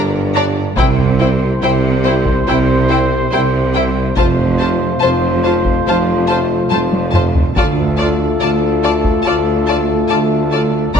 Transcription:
0.00 0.67 G1 medium
0.00 0.67 G2 medium
0.00 0.60 G3 medium
0.00 0.60 D4 medium
0.00 0.49 A#4 medium
0.34 0.42 D4 medium
0.34 0.44 D5 medium
0.34 0.43 A#5 medium
0.77 1.52 C2 loud
0.77 1.52 C2 medium
0.77 1.52 C3 medium
0.77 4.13 G3 medium
0.77 0.85 E4 medium
0.77 4.13 E4 medium
0.77 4.13 C5 medium
0.77 0.85 C5 medium
0.77 0.86 G5 medium
0.77 taiko loud
0.98 taiko low-mid medium
1.19 1.27 E4 medium
1.19 1.29 C5 medium
1.19 1.28 G5 medium
1.61 2.37 C2 medium
1.61 2.37 C3 medium
1.61 1.69 E4 medium
1.61 1.71 C5 medium
1.61 1.71 G5 medium
2.04 2.13 E4 medium
2.04 2.12 C5 medium
2.04 2.13 G5 medium
2.26 taiko medium
2.47 3.22 C2 medium
2.47 3.22 C3 medium
2.47 2.55 E4 medium
2.47 2.55 C5 medium
2.47 2.57 G5 medium
2.90 2.98 E4 medium
2.90 2.99 C5 medium
2.90 2.98 G5 medium
3.32 4.07 C2 medium
3.32 4.07 C3 medium
3.32 3.40 E4 medium
3.32 3.40 C5 medium
3.32 3.41 G5 medium
3.74 3.83 E4 medium
3.74 3.83 C5 medium
3.74 3.82 G5 medium
4.16 4.92 F1 loud
4.16 4.92 F1 medium
4.16 4.92 F2 medium
4.16 7.39 A3 medium
4.16 7.39 F4 medium
4.16 4.25 F4 medium
4.16 4.25 C5 medium
4.16 7.24 C5 medium
4.16 4.24 A5 medium
4.16 taiko loud
4.39 taiko low-mid medium
4.59 4.68 F4 medium
4.59 4.68 C5 medium
4.59 4.67 A5 medium
5.01 5.76 F1 medium
5.01 5.77 F1 medium
5.01 5.77 F2 medium
5.01 5.10 F4 medium
5.01 5.10 C5 medium
5.01 5.09 A5 medium
5.44 5.53 F4 medium
5.44 5.53 C5 medium
5.44 5.52 A5 medium
5.66 taiko medium
5.87 6.61 F1 medium
5.87 6.61 F2 medium
5.87 5.96 F4 medium
5.87 5.96 C5 medium
5.87 5.95 A5 medium
6.28 6.37 F4 medium
6.28 6.38 C5 medium
6.28 6.36 A5 medium
6.70 7.46 F1 medium
6.70 7.46 F2 medium
6.70 6.80 F4 medium
6.70 6.80 C5 medium
6.70 6.78 A5 medium
6.70 taiko high medium
6.92 taiko high medium
7.13 7.22 F4 medium
7.13 7.22 C5 medium
7.13 7.21 A5 medium
7.13 taiko low-mid medium
7.35 taiko low loud
7.56 8.30 D2 loud
7.56 8.31 D2 medium
7.56 10.91 A3 medium
7.56 10.90 F4 medium
7.56 7.65 F4 medium
7.56 10.91 A4 medium
7.56 7.65 D5 medium
7.56 7.64 A5 medium
7.56 taiko loud
7.78 taiko low-mid soft
7.97 8.08 F4 medium
7.97 8.07 D5 medium
7.97 8.05 A5 medium
8.41 9.15 D2 medium
8.41 8.50 F4 medium
8.41 8.49 D5 medium
8.41 8.50 A5 medium
8.83 8.92 F4 medium
8.83 8.92 D5 medium
8.83 8.91 A5 medium
9.05 taiko medium
9.24 10.00 D2 medium
9.24 9.34 F4 medium
9.24 9.35 D5 medium
9.24 9.32 A5 medium
9.67 9.77 F4 medium
9.67 9.76 D5 medium
9.67 9.75 A5 medium
10.09 10.84 D2 medium
10.09 10.85 D2 medium
10.09 10.20 F4 medium
10.09 10.18 D5 medium
10.09 10.17 A5 medium
10.51 10.62 F4 medium
10.51 10.60 D5 medium
10.51 10.59 A5 medium
10.94 10.99 G1 medium
10.94 10.99 G2 medium
10.94 10.99 G3 medium
10.94 10.99 D4 medium
10.94 10.99 A#4 medium
10.94 10.99 D5 medium
10.94 10.99 A#5 medium
10.94 taiko medium

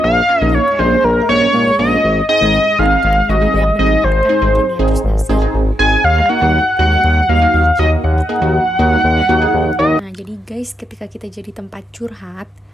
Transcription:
0.04 0.21 A#1 loud
0.04 0.41 F5 loud
0.29 0.40 A#3 medium
0.29 0.40 C#4 medium
0.29 0.40 F4 medium
0.41 0.59 A#1 loud
0.41 0.64 A#3 medium
0.41 0.64 C#4 medium
0.41 0.64 D#4 medium
0.41 0.56 D#5 loud
0.54 0.80 C#5 loud
0.79 0.96 A#1 medium
0.79 1.01 A#3 medium
0.79 1.01 C#4 medium
0.79 1.01 G#4 medium
0.79 1.06 C5 medium
1.04 1.21 A#1 loud
1.04 1.28 A#4 medium
1.29 1.46 A#1 loud
1.29 1.40 A#3 medium
1.29 1.40 C#4 medium
1.29 1.40 D#4 medium
1.29 1.75 C#5 loud
1.42 1.64 A#3 medium
1.42 1.64 C#4 medium
1.42 1.64 D#4 medium
1.54 1.71 A#1 loud
1.79 1.96 A#1 loud
1.79 2.01 A#3 medium
1.79 2.01 C#4 medium
1.79 2.01 F4 medium
1.79 2.26 D#5 loud
2.04 2.21 G#1 loud
2.29 2.40 C4 medium
2.29 2.40 D#4 medium
2.29 2.40 G#4 medium
2.29 2.80 D#5 loud
2.41 2.59 G#1 loud
2.41 2.64 C4 medium
2.41 2.64 D#4 medium
2.41 2.64 G#4 medium
2.79 2.96 G#1 medium
2.79 3.01 C4 medium
2.79 3.01 D#4 medium
2.79 3.01 G#4 medium
2.79 3.30 F5 loud
3.04 3.21 G#1 loud
3.29 3.46 G#1 loud
3.29 3.40 C4 medium
3.29 3.40 D#4 medium
3.29 3.40 F#4 medium
3.29 3.78 D#5 loud
3.42 3.64 C4 medium
3.42 3.64 D#4 medium
3.42 3.64 G#4 medium
3.54 3.71 G#1 loud
3.79 3.96 G#1 loud
3.79 4.01 C4 medium
3.79 4.01 D#4 medium
3.79 4.01 G#4 medium
3.79 4.06 D#5 medium
4.04 4.21 G#1 loud
4.04 5.04 C5 medium
4.29 4.40 C4 medium
4.29 4.40 D#4 medium
4.29 4.40 G#4 medium
4.42 4.59 G#1 loud
4.42 4.64 C4 medium
4.42 4.64 D#4 medium
4.42 4.64 G#4 medium
4.79 4.97 G#1 loud
4.79 5.01 C4 medium
4.79 5.01 D#4 medium
4.79 5.01 G#4 loud
5.04 5.21 G#1 loud
5.29 5.46 G#1 loud
5.29 5.40 C4 medium
5.29 5.40 D#4 medium
5.29 5.40 G#4 loud
5.42 5.64 C4 medium
5.42 5.64 D#4 medium
5.42 5.64 G#4 medium
5.54 5.71 G#1 loud
5.79 5.97 G#1 loud
5.79 6.01 C4 medium
5.79 6.01 D#4 medium
5.79 6.01 G#4 medium
5.79 6.06 G#5 loud
6.04 6.21 D#2 loud
6.04 6.31 F5 loud
6.29 6.40 A#3 medium
6.29 6.40 D#4 medium
6.29 6.40 F#4 medium
6.29 6.78 F#5 loud
6.42 6.59 D#2 medium
6.42 6.64 A#3 medium
6.42 6.64 D#4 medium
6.42 6.64 F#4 medium
6.79 6.96 D#2 medium
6.79 7.01 A#3 medium
6.79 7.01 D#4 medium
6.79 7.01 F#4 medium
6.79 7.30 F#5 loud
7.04 7.21 D#2 loud
7.29 7.46 D#2 loud
7.29 7.40 A#3 medium
7.29 7.40 D#4 medium
7.29 7.40 F#4 medium
7.29 7.79 F5 loud
7.42 7.64 A#3 medium
7.42 7.64 D#4 medium
7.42 7.64 F#4 medium
7.54 7.71 D#2 loud
7.79 7.96 D#2 loud
7.79 8.01 A#3 medium
7.79 8.01 D#4 medium
7.79 8.01 F#4 medium
7.79 7.90 D#5 medium
8.04 8.21 D#2 loud
8.04 9.75 F#5 loud
8.29 8.40 A#3 medium
8.29 8.40 D#4 medium
8.29 8.40 G#4 medium
8.41 8.59 D#2 medium
8.41 8.64 A#3 medium
8.41 8.64 D#4 medium
8.41 8.64 F#4 medium
8.79 8.96 D#2 loud
8.79 9.01 A#3 medium
8.79 9.01 D#4 medium
8.79 9.01 F#4 loud
9.04 9.21 D#2 loud
9.29 9.46 D#2 medium
9.29 9.40 A#3 medium
9.29 9.40 D#4 medium
9.29 9.40 F#4 loud
9.42 9.64 A#3 medium
9.42 9.64 D#4 medium
9.42 9.64 G#4 medium
9.54 9.71 D#2 loud
9.79 9.96 D#2 loud
9.79 9.99 A#3 medium
9.79 9.99 D#4 medium
9.79 9.99 F#4 medium
9.79 9.99 D#5 loud

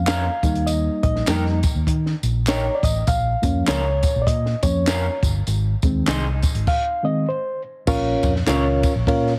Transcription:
0.00 0.27 F2 medium
0.07 0.24 A#3 medium
0.07 0.24 C#4 medium
0.07 0.24 F4 medium
0.07 0.24 A#4 loud
0.07 0.69 F5 loud
0.07 snare loud
0.07 clap loud
0.07 closed hi-hat medium
0.07 tambourine medium
0.43 0.87 D#2 medium
0.43 1.27 G3 medium
0.43 1.27 A#3 medium
0.43 1.27 D#4 medium
0.43 kick medium
0.43 closed hi-hat medium
0.43 tambourine medium
0.55 closed hi-hat soft
0.66 1.02 D#5 medium
0.66 closed hi-hat medium
0.66 tambourine medium
1.03 1.21 A#1 medium
1.03 1.59 D#5 medium
1.03 kick medium
1.03 closed hi-hat medium
1.16 snare soft
1.27 1.62 F2 loud
1.27 1.60 G3 soft
1.27 1.44 A#3 medium
1.27 1.60 A#3 soft
1.27 1.44 D#4 medium
1.27 1.60 D#4 medium
1.27 1.44 G4 medium
1.27 1.45 A#4 medium
1.27 snare loud
1.27 clap medium
1.27 closed hi-hat medium
1.27 tambourine medium
1.46 snare soft
1.63 kick loud
1.63 closed hi-hat medium
1.63 tambourine medium
1.75 1.84 D#2 medium
1.87 2.13 D#3 loud
1.87 kick medium
1.87 closed hi-hat medium
2.06 snare soft
2.23 2.67 A#1 medium
2.23 closed hi-hat medium
2.23 tambourine medium
2.47 2.64 A#3 medium
2.47 2.64 D#4 medium
2.47 2.65 G4 medium
2.47 2.65 A#4 medium
2.47 2.77 C#5 medium
2.47 snare loud
2.47 clap loud
2.47 closed hi-hat medium
2.47 tambourine loud
2.75 2.83 D5 medium
2.83 3.01 A1 medium
2.83 3.09 D#5 loud
2.83 kick medium
2.83 closed hi-hat medium
2.83 tambourine medium
3.07 3.34 A#1 loud
3.07 3.64 F5 loud
3.07 kick loud
3.07 closed hi-hat medium
3.07 tambourine medium
3.42 3.61 F2 medium
3.42 3.79 F3 medium
3.42 3.80 A#3 medium
3.42 3.80 C#4 medium
3.42 kick medium
3.42 closed hi-hat medium
3.42 tambourine soft
3.67 4.03 C#2 medium
3.67 3.84 A#3 medium
3.67 3.84 C#4 medium
3.67 3.84 F4 loud
3.67 3.84 A#4 loud
3.67 4.24 C#5 medium
3.67 snare loud
3.67 clap medium
3.67 closed hi-hat medium
3.67 tambourine medium
4.03 kick loud
4.03 closed hi-hat medium
4.03 tambourine medium
4.16 4.24 A#1 medium
4.22 4.27 D5 medium
4.27 4.53 A#2 loud
4.27 4.61 D#5 medium
4.27 kick medium
4.27 closed hi-hat loud
4.46 snare soft
4.63 5.07 F2 medium
4.63 4.85 F3 soft
4.63 4.85 A#3 soft
4.63 4.85 C#4 medium
4.63 5.19 C#5 medium
4.63 kick medium
4.63 closed hi-hat medium
4.63 tambourine medium
4.87 5.04 A#3 medium
4.87 5.04 C#4 medium
4.87 5.04 F4 medium
4.87 5.05 A#4 medium
4.87 snare loud
4.87 clap medium
4.87 closed hi-hat medium
4.87 tambourine loud
5.23 5.41 G1 medium
5.23 kick loud
5.23 closed hi-hat medium
5.23 tambourine medium
5.47 5.74 G#1 loud
5.47 closed hi-hat medium
5.47 tambourine medium
5.82 6.01 D#2 medium
5.82 6.20 D#3 medium
5.82 6.20 G#3 medium
5.82 6.20 C4 medium
5.82 kick medium
5.82 closed hi-hat medium
5.82 tambourine soft
6.06 6.42 C2 medium
6.06 6.24 C4 medium
6.06 6.24 D#4 loud
6.06 6.24 G#4 loud
6.06 6.25 C5 loud
6.06 snare loud
6.06 clap loud
6.06 closed hi-hat loud
6.06 tambourine medium
6.43 kick loud
6.43 closed hi-hat medium
6.43 tambourine medium
6.55 6.64 G#1 medium
6.55 closed hi-hat medium
6.67 7.05 F5 loud
6.67 kick loud
6.67 crash medium
7.03 7.25 D#3 soft
7.03 7.25 G#3 soft
7.03 7.25 C4 medium
7.03 7.29 D#5 medium
7.29 7.62 C5 medium
7.87 8.14 A#1 loud
7.87 8.80 A#2 medium
7.87 8.32 C#4 loud
7.87 8.32 F4 loud
7.87 8.32 A#4 medium
7.87 8.33 C#5 loud
7.87 8.32 F5 loud
7.87 kick loud
7.87 crash loud
7.87 tambourine medium
8.23 8.41 F2 medium
8.23 kick medium
8.23 ride medium
8.23 tambourine soft
8.36 snare soft
8.47 8.82 C#2 medium
8.47 8.64 C#4 medium
8.47 8.92 C#4 medium
8.47 8.92 F4 medium
8.47 8.64 F4 loud
8.47 8.92 A#4 medium
8.47 8.64 A#4 medium
8.47 8.92 C#5 medium
8.47 8.65 C#5 medium
8.47 8.92 F5 medium
8.47 snare loud
8.47 clap medium
8.47 ride medium
8.47 tambourine medium
8.83 kick loud
8.83 ride medium
8.83 tambourine medium
8.95 9.04 A#1 medium
9.07 9.34 A#2 loud
9.07 9.32 C#4 medium
9.07 9.32 F4 medium
9.07 9.32 A#4 medium
9.07 9.32 C#5 medium
9.07 9.32 F5 loud
9.07 kick medium
9.07 ride medium
9.27 snare soft

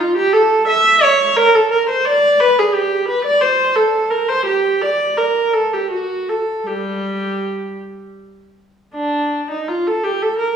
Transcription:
0.00 0.16 F4 medium
0.16 0.33 G4 loud
0.33 0.68 A4 loud
0.67 1.01 E5 loud
1.02 1.36 C#5 loud
1.36 1.53 A#4 loud
1.55 1.71 A4 medium
1.71 1.88 A#4 medium
1.89 2.05 C5 medium
2.05 2.40 D5 loud
2.40 2.57 B4 loud
2.58 2.75 G#4 medium
2.74 3.09 G4 medium
3.08 3.25 B4 medium
3.25 3.42 D5 loud
3.41 3.76 C5 medium
3.76 4.10 A4 medium
4.10 4.27 A#4 medium
4.29 4.46 C5 medium
4.46 4.80 G4 medium
4.81 5.16 D5 medium
5.17 5.53 A#4 medium
5.53 5.71 A4 medium
5.73 5.91 G4 medium
5.91 6.27 F#4 medium
6.29 6.66 A4 medium
6.67 7.76 G3 medium
6.67 7.80 G4 medium
8.95 9.46 D4 medium
9.51 9.69 D#4 medium
9.68 9.86 F4 medium
9.87 10.04 A4 medium
10.04 10.22 G4 medium
10.22 10.39 A4 medium
10.39 10.55 A#4 medium

